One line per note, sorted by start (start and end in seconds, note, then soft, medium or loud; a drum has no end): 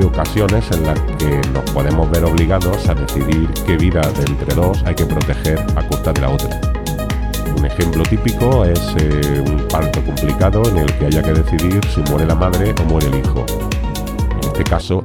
0.00 4.70 G#3 medium
0.00 4.70 F#4 medium
0.00 4.70 A#4 medium
0.00 4.70 C#5 medium
0.00 0.13 C#5 medium
0.00 0.13 C#6 medium
0.00 kick loud
0.00 shaker soft
0.00 shaker medium
0.13 0.23 G#1 medium
0.13 0.25 A#4 loud
0.13 0.25 A#5 medium
0.25 0.35 G#1 loud
0.25 0.37 G#4 medium
0.25 0.37 G#5 medium
0.25 finger snap medium
0.25 open hi-hat loud
0.25 shaker medium
0.25 shaker loud
0.37 0.46 G#1 medium
0.37 0.48 C#5 medium
0.37 0.48 C#6 medium
0.37 cross-stick medium
0.37 closed hi-hat soft
0.37 shaker soft
0.49 0.60 A#4 loud
0.49 0.60 A#5 medium
0.49 finger snap loud
0.49 kick loud
0.49 snare loud
0.49 mid tom medium
0.49 shaker medium
0.49 shaker soft
0.61 0.70 F#1 medium
0.61 0.72 G#4 medium
0.61 0.72 G#5 medium
0.72 0.82 G#1 loud
0.72 0.84 C#5 medium
0.72 0.84 C#6 medium
0.72 open hi-hat medium
0.72 shaker medium
0.72 shaker loud
0.84 0.94 G#1 medium
0.84 0.95 A#4 loud
0.84 0.95 A#5 medium
0.84 shaker soft
0.96 1.07 G#4 medium
0.96 1.07 G#5 medium
0.96 kick loud
0.96 cross-stick medium
0.96 shaker medium
0.96 shaker soft
1.08 1.17 G#1 medium
1.08 1.19 C#5 medium
1.08 1.19 C#6 medium
1.08 mid tom medium
1.20 1.29 G#1 medium
1.20 1.31 A#4 loud
1.20 1.31 A#5 medium
1.20 open hi-hat loud
1.20 shaker medium
1.31 1.41 G#1 medium
1.31 1.43 G#4 medium
1.31 1.43 G#5 medium
1.31 shaker soft
1.43 1.55 C#5 medium
1.43 1.55 C#6 medium
1.43 finger snap loud
1.43 kick loud
1.43 snare loud
1.43 shaker soft
1.43 shaker medium
1.55 1.64 G#1 medium
1.55 1.66 A#4 loud
1.55 1.66 A#5 medium
1.55 cross-stick medium
1.55 closed hi-hat soft
1.67 1.76 G#1 loud
1.67 1.78 G#4 medium
1.67 1.78 G#5 medium
1.67 open hi-hat medium
1.67 mid tom medium
1.67 shaker medium
1.78 1.88 G#1 medium
1.78 1.90 C#5 medium
1.78 1.90 C#6 medium
1.78 shaker medium
1.90 2.02 A#4 loud
1.90 2.02 A#5 medium
1.90 kick loud
1.90 shaker soft
1.90 shaker medium
2.02 2.12 G#1 medium
2.02 2.14 G#4 medium
2.02 2.14 G#5 medium
2.02 snare medium
2.14 2.24 G#1 loud
2.14 2.26 C#5 medium
2.14 2.26 C#6 medium
2.14 cross-stick medium
2.14 open hi-hat loud
2.14 shaker medium
2.14 shaker loud
2.26 2.35 G#1 medium
2.26 2.37 A#4 loud
2.26 2.37 A#5 medium
2.26 snare soft
2.26 mid tom medium
2.26 shaker medium
2.38 2.49 G#4 medium
2.38 2.49 G#5 medium
2.38 finger snap loud
2.38 kick loud
2.38 snare loud
2.38 shaker medium
2.38 shaker soft
2.50 2.59 F#1 medium
2.50 2.61 C#5 medium
2.50 2.61 C#6 medium
2.61 2.71 G#1 loud
2.61 2.73 A#4 loud
2.61 2.73 A#5 medium
2.61 open hi-hat medium
2.61 shaker medium
2.73 2.83 G#1 medium
2.73 2.84 G#4 medium
2.73 2.84 G#5 medium
2.73 cross-stick medium
2.73 closed hi-hat soft
2.73 shaker soft
2.85 2.96 C#5 medium
2.85 2.96 C#6 medium
2.85 kick loud
2.85 mid tom loud
2.85 shaker soft
2.85 shaker medium
2.97 3.06 G#1 medium
2.97 3.08 A#4 loud
2.97 3.08 A#5 medium
3.09 3.18 G#1 loud
3.09 3.20 G#4 medium
3.09 3.20 G#5 medium
3.09 open hi-hat loud
3.09 shaker medium
3.20 3.30 G#1 medium
3.20 3.32 C#5 medium
3.20 3.32 C#6 medium
3.20 shaker soft
3.32 3.44 A#4 loud
3.32 3.44 A#5 medium
3.32 finger snap loud
3.32 kick loud
3.32 cross-stick medium
3.32 snare loud
3.32 shaker medium
3.32 shaker soft
3.44 3.53 G#1 medium
3.44 3.55 G#4 medium
3.44 3.55 G#5 medium
3.44 mid tom loud
3.56 3.65 G#1 loud
3.56 3.67 C#5 medium
3.56 3.67 C#6 medium
3.56 open hi-hat medium
3.56 shaker medium
3.67 3.77 G#1 medium
3.67 3.79 A#4 loud
3.67 3.79 A#5 medium
3.67 shaker soft
3.79 3.91 G#4 medium
3.79 3.91 G#5 medium
3.79 kick loud
3.79 high tom medium
3.79 shaker soft
3.79 shaker medium
3.91 4.01 G#1 medium
3.91 4.03 C#5 medium
3.91 4.03 C#6 medium
3.91 cross-stick medium
3.91 high tom medium
4.03 4.13 G#2 loud
4.03 4.12 A#4 medium
4.03 4.12 A#5 medium
4.03 finger snap medium
4.03 snare medium
4.03 open hi-hat loud
4.03 mid tom medium
4.03 high tom medium
4.03 shaker medium
4.09 snare medium
4.09 shaker medium
4.15 4.24 G#1 medium
4.15 4.20 A#4 medium
4.15 4.20 A#5 soft
4.15 snare medium
4.15 mid tom medium
4.15 shaker medium
4.21 snare medium
4.21 shaker medium
4.27 4.32 C#5 medium
4.27 4.32 C#6 medium
4.27 finger snap loud
4.27 kick loud
4.27 mid tom medium
4.27 shaker soft
4.27 shaker medium
4.39 4.48 G#1 medium
4.39 4.44 G#4 medium
4.39 4.44 G#5 medium
4.50 4.60 A#1 loud
4.50 4.59 F#4 medium
4.50 4.59 F#5 medium
4.50 cross-stick medium
4.50 mid tom medium
4.50 open hi-hat medium
4.50 shaker medium
4.62 4.72 G#1 medium
4.62 4.68 A#4 medium
4.62 4.68 A#5 medium
4.62 mid tom medium
4.62 mid tom loud
4.62 shaker medium
4.74 14.81 G#3 medium
4.74 12.26 G#4 medium
4.74 12.26 B4 medium
4.74 12.26 D#5 medium
4.74 4.85 G#5 medium
4.74 4.85 G#6 medium
4.74 kick loud
4.74 shaker medium
4.74 shaker soft
4.86 4.95 G#1 medium
4.86 4.97 D#5 loud
4.86 4.97 D#6 medium
4.97 5.07 G#1 loud
4.97 5.03 G#4 medium
4.97 5.03 G#5 medium
4.97 cross-stick medium
4.97 open hi-hat loud
4.97 shaker medium
5.10 5.19 G#1 medium
5.10 5.21 G#5 medium
5.10 5.21 G#6 medium
5.10 mid tom loud
5.10 shaker medium
5.21 5.33 D#5 loud
5.21 5.33 D#6 medium
5.21 finger snap loud
5.21 kick loud
5.21 snare loud
5.21 shaker soft
5.21 shaker medium
5.33 5.42 G#1 medium
5.33 5.38 G#4 medium
5.33 5.38 G#5 medium
5.33 closed hi-hat soft
5.44 5.54 G#1 loud
5.44 5.56 G#5 medium
5.44 5.56 G#6 medium
5.44 open hi-hat loud
5.44 shaker medium
5.56 5.66 G#1 medium
5.56 5.68 D#5 loud
5.56 5.68 D#6 medium
5.56 cross-stick soft
5.56 shaker medium
5.68 5.74 G#4 medium
5.68 5.74 G#5 medium
5.68 kick loud
5.68 mid tom loud
5.68 shaker medium
5.68 shaker soft
5.80 5.90 G#1 medium
5.80 5.92 G#5 medium
5.80 5.92 G#6 medium
5.80 snare medium
5.92 6.02 G#1 loud
5.92 6.03 D#5 loud
5.92 6.03 D#6 medium
5.92 open hi-hat loud
5.92 shaker medium
6.04 6.13 G#1 medium
6.04 6.09 G#4 medium
6.04 6.09 G#5 medium
6.04 snare soft
6.04 shaker medium
6.15 6.27 G#5 medium
6.15 6.27 G#6 medium
6.15 finger snap loud
6.15 kick loud
6.15 cross-stick medium
6.15 snare loud
6.15 shaker soft
6.15 shaker medium
6.28 6.37 F#1 medium
6.28 6.39 D#5 loud
6.28 6.39 D#6 medium
6.28 mid tom loud
6.39 6.49 G#1 loud
6.39 6.45 G#4 medium
6.39 6.45 G#5 medium
6.39 open hi-hat medium
6.39 shaker loud
6.39 shaker medium
6.51 6.60 G#1 medium
6.51 6.62 G#5 medium
6.51 6.62 G#6 medium
6.51 closed hi-hat soft
6.51 shaker medium
6.63 6.74 D#5 loud
6.63 6.74 D#6 medium
6.63 kick loud
6.63 shaker medium
6.63 shaker soft
6.75 6.84 G#1 medium
6.75 6.80 G#4 medium
6.75 6.80 G#5 medium
6.75 cross-stick medium
6.87 6.96 G#1 loud
6.87 6.98 G#5 medium
6.87 6.98 G#6 medium
6.87 open hi-hat loud
6.87 mid tom medium
6.87 shaker medium
6.98 7.08 G#1 medium
6.98 7.10 D#5 loud
6.98 7.10 D#6 medium
6.98 shaker soft
7.10 7.16 G#4 medium
7.10 7.16 G#5 medium
7.10 finger snap loud
7.10 kick loud
7.10 snare loud
7.10 shaker medium
7.10 shaker soft
7.22 7.31 G#1 medium
7.22 7.33 G#5 medium
7.22 7.33 G#6 medium
7.34 7.43 G#1 loud
7.34 7.45 D#5 loud
7.34 7.45 D#6 medium
7.34 cross-stick medium
7.34 open hi-hat loud
7.34 shaker loud
7.34 shaker medium
7.46 7.55 G#1 medium
7.46 7.51 G#4 medium
7.46 7.51 G#5 medium
7.46 mid tom medium
7.46 shaker medium
7.57 7.69 G#5 medium
7.57 7.69 G#6 medium
7.57 kick loud
7.57 shaker medium
7.57 shaker soft
7.69 7.79 G#1 medium
7.69 7.81 D#5 loud
7.69 7.81 D#6 medium
7.81 7.91 G#1 loud
7.81 7.86 G#4 medium
7.81 7.86 G#5 medium
7.81 finger snap medium
7.81 open hi-hat loud
7.81 shaker medium
7.93 8.02 G#1 medium
7.93 8.04 G#5 medium
7.93 8.04 G#6 medium
7.93 cross-stick soft
7.93 closed hi-hat soft
7.93 shaker medium
8.04 8.16 D#5 loud
8.04 8.16 D#6 medium
8.04 finger snap loud
8.04 kick loud
8.04 snare loud
8.04 mid tom medium
8.04 shaker soft
8.04 shaker medium
8.17 8.26 F#1 medium
8.17 8.22 G#4 medium
8.17 8.22 G#5 medium
8.28 8.38 G#1 loud
8.28 8.40 G#5 medium
8.28 8.40 G#6 medium
8.28 open hi-hat medium
8.28 shaker medium
8.28 shaker loud
8.40 8.49 G#1 medium
8.40 8.51 D#5 loud
8.40 8.51 D#6 medium
8.40 shaker medium
8.52 8.57 G#4 medium
8.52 8.57 G#5 medium
8.52 kick loud
8.52 cross-stick medium
8.52 shaker medium
8.52 shaker soft
8.64 8.73 G#1 medium
8.64 8.75 G#5 medium
8.64 8.75 G#6 medium
8.64 mid tom medium
8.75 8.85 G#1 medium
8.75 8.87 D#5 loud
8.75 8.87 D#6 medium
8.75 open hi-hat loud
8.75 shaker medium
8.88 8.97 G#1 medium
8.88 8.93 G#4 medium
8.88 8.93 G#5 medium
8.88 shaker medium
8.98 9.11 G#5 medium
8.98 9.11 G#6 medium
8.98 finger snap loud
8.98 kick loud
8.98 snare loud
8.98 shaker soft
8.98 shaker medium
9.11 9.20 G#1 medium
9.11 9.22 D#5 loud
9.11 9.22 D#6 medium
9.11 cross-stick soft
9.11 closed hi-hat soft
9.23 9.32 G#1 loud
9.23 9.28 G#4 medium
9.23 9.28 G#5 medium
9.23 open hi-hat loud
9.23 mid tom medium
9.23 shaker loud
9.23 shaker medium
9.35 9.44 G#1 medium
9.35 9.46 G#5 medium
9.35 9.46 G#6 medium
9.35 shaker medium
9.46 9.58 D#5 loud
9.46 9.58 D#6 medium
9.46 kick loud
9.46 shaker soft
9.46 shaker medium
9.58 9.68 G#1 medium
9.58 9.64 G#4 medium
9.58 9.64 G#5 medium
9.58 snare medium
9.70 9.80 G#1 loud
9.70 9.81 G#5 medium
9.70 9.81 G#6 medium
9.70 cross-stick soft
9.70 open hi-hat loud
9.70 shaker loud
9.70 shaker medium
9.82 9.91 G#1 medium
9.82 9.93 D#5 loud
9.82 9.93 D#6 medium
9.82 snare soft
9.82 mid tom medium
9.82 shaker medium
9.93 9.99 G#4 medium
9.93 9.99 G#5 medium
9.93 finger snap loud
9.93 kick loud
9.93 snare loud
9.93 shaker soft
9.93 shaker medium
10.06 10.15 F#1 medium
10.06 10.17 G#5 medium
10.06 10.17 G#6 medium
10.17 10.27 G#1 loud
10.17 10.29 D#5 loud
10.17 10.29 D#6 medium
10.17 open hi-hat medium
10.17 shaker loud
10.17 shaker medium
10.29 10.39 G#1 medium
10.29 10.34 G#4 medium
10.29 10.34 G#5 medium
10.29 cross-stick soft
10.29 closed hi-hat soft
10.29 shaker medium
10.41 10.52 G#5 medium
10.41 10.52 G#6 medium
10.41 kick loud
10.41 mid tom medium
10.41 shaker soft
10.41 shaker medium
10.53 10.62 G#1 medium
10.53 10.64 D#5 loud
10.53 10.64 D#6 medium
10.64 10.74 G#1 loud
10.64 10.70 G#4 medium
10.64 10.70 G#5 medium
10.64 open hi-hat loud
10.64 shaker loud
10.64 shaker medium
10.77 10.86 G#1 medium
10.77 10.88 G#5 medium
10.77 10.88 G#6 medium
10.77 shaker medium
10.88 11.00 D#5 loud
10.88 11.00 D#6 medium
10.88 finger snap loud
10.88 kick loud
10.88 cross-stick medium
10.88 snare loud
10.88 shaker soft
10.88 shaker medium
11.00 11.09 G#1 medium
11.00 11.05 G#4 medium
11.00 11.05 G#5 medium
11.00 mid tom medium
11.12 11.21 G#1 loud
11.12 11.23 G#5 medium
11.12 11.23 G#6 medium
11.12 open hi-hat medium
11.12 shaker medium
11.12 shaker loud
11.23 11.33 G#1 medium
11.23 11.35 D#5 loud
11.23 11.35 D#6 medium
11.23 shaker soft
11.35 11.41 G#4 medium
11.35 11.41 G#5 medium
11.35 kick loud
11.35 shaker medium
11.35 shaker soft
11.47 11.57 G#1 medium
11.47 11.59 G#5 medium
11.47 11.59 G#6 medium
11.47 cross-stick soft
11.59 11.69 G#1 loud
11.59 11.70 D#5 loud
11.59 11.70 D#6 medium
11.59 finger snap medium
11.59 open hi-hat loud
11.59 mid tom medium
11.59 shaker medium
11.71 11.80 G#2 medium
11.71 11.76 G#4 medium
11.71 11.76 G#5 medium
11.71 closed hi-hat soft
11.71 shaker medium
11.82 11.94 G#5 medium
11.82 11.94 G#6 medium
11.82 finger snap loud
11.82 kick loud
11.82 snare loud
11.82 shaker medium
11.82 shaker soft
11.95 12.04 G#1 medium
11.95 12.06 D#5 loud
11.95 12.06 D#6 medium
12.06 12.16 G#1 loud
12.06 12.12 G#4 medium
12.06 12.12 G#5 medium
12.06 cross-stick soft
12.06 open hi-hat medium
12.06 shaker medium
12.06 shaker loud
12.18 12.27 G#1 medium
12.18 12.29 G#5 medium
12.18 12.29 G#6 medium
12.18 mid tom medium
12.18 shaker medium
12.30 14.81 F#4 medium
12.30 14.81 A#4 medium
12.30 14.81 C#5 medium
12.30 12.41 C#5 medium
12.30 12.41 C#6 medium
12.30 kick loud
12.30 shaker medium
12.30 shaker soft
12.42 12.51 G#1 medium
12.42 12.53 A#4 loud
12.42 12.53 A#5 medium
12.53 12.63 G#1 loud
12.53 12.59 F#4 medium
12.53 12.59 F#5 medium
12.53 cross-stick medium
12.53 open hi-hat loud
12.53 shaker medium
12.65 12.75 G#1 medium
12.65 12.77 C#5 medium
12.65 12.77 C#6 medium
12.65 mid tom medium
12.65 shaker soft
12.77 12.89 A#4 loud
12.77 12.89 A#5 medium
12.77 finger snap loud
12.77 kick loud
12.77 snare loud
12.77 shaker soft
12.77 shaker medium
12.89 12.98 G#1 medium
12.89 12.94 F#4 medium
12.89 12.94 F#5 medium
12.89 closed hi-hat soft
13.01 13.10 G#1 loud
13.01 13.12 C#5 medium
13.01 13.12 C#6 medium
13.01 open hi-hat medium
13.01 shaker medium
13.12 13.22 G#1 medium
13.12 13.24 A#4 loud
13.12 13.24 A#5 medium
13.12 cross-stick medium
13.12 shaker soft
13.24 13.30 F#4 medium
13.24 13.30 F#5 medium
13.24 kick loud
13.24 mid tom medium
13.24 shaker medium
13.24 shaker soft
13.36 13.46 G#1 medium
13.36 13.47 C#5 medium
13.36 13.47 C#6 medium
13.36 snare medium
13.48 13.58 G#1 loud
13.48 13.59 A#4 loud
13.48 13.59 A#5 medium
13.48 open hi-hat loud
13.48 shaker medium
13.48 shaker loud
13.60 13.69 G#1 medium
13.60 13.65 F#4 medium
13.60 13.65 F#5 soft
13.60 snare soft
13.60 shaker soft
13.71 13.83 C#5 medium
13.71 13.83 C#6 medium
13.71 finger snap loud
13.71 kick loud
13.71 cross-stick medium
13.71 snare loud
13.71 shaker soft
13.71 shaker medium
13.84 13.93 F#1 medium
13.84 13.95 A#4 loud
13.84 13.95 A#5 medium
13.84 mid tom medium
13.95 14.05 G#1 loud
13.95 14.01 F#4 medium
13.95 14.01 F#5 medium
13.95 open hi-hat medium
13.95 shaker medium
14.07 14.17 G#1 medium
14.07 14.18 C#5 medium
14.07 14.18 C#6 medium
14.07 closed hi-hat soft
14.07 shaker medium
14.19 14.30 A#4 loud
14.19 14.30 A#5 medium
14.19 kick loud
14.19 shaker soft
14.19 shaker medium
14.31 14.40 G#1 medium
14.31 14.36 F#4 medium
14.31 14.36 F#5 medium
14.31 cross-stick medium
14.42 14.52 G#1 medium
14.42 14.54 C#5 medium
14.42 14.54 C#6 medium
14.42 open hi-hat loud
14.42 mid tom loud
14.42 shaker medium
14.54 14.64 G#1 medium
14.54 14.66 A#4 loud
14.54 14.66 A#5 medium
14.54 shaker soft
14.66 14.71 F#4 medium
14.66 14.71 F#5 medium
14.66 finger snap loud
14.66 kick loud
14.66 snare loud
14.66 shaker medium
14.66 shaker soft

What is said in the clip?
ocasiones en las que nos podemos ver obligados a decidir qué vida de entre dos hay que proteger a costa de la otra. Un ejemplo típico es eh, un parto complicado en el que haya que decidir si muere la madre o muere el hijo. En este caso,